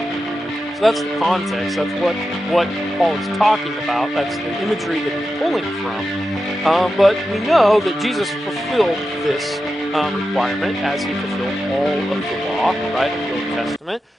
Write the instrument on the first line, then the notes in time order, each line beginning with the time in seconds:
overdriven electric guitar
Already playing: D4 F4
0.10 D3
0.49 D4
0.86 D3
1.24 G3
1.59 D4
1.97 B3
2.33 G3
2.70 D4
3.04 G3
3.43 D3
3.80 D4
4.16 F4
4.54 D3
4.91 D4
5.26 D3
5.62 G3
5.98 D4
6.37 B3
6.73 G3
7.08 D4
7.44 G3
7.81 D3
8.19 D4
8.56 F4
8.94 D3
9.30 D4
9.66 D3
10.02 G3
10.40 D4
10.76 B3
11.12 G3
11.49 D4
11.86 G3
12.21 D3 A3 D4 F4
12.58 A3 D4 F4
12.95 D3 A3 D4 F4
13.32 D3 A3 D4 F4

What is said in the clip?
So that's the context. That's what, what Paul is talking about. That's the imagery that he's pulling from. Um, but we know that Jesus fulfilled this uh, requirement as he fulfilled all of the law, right, of the Old Testament.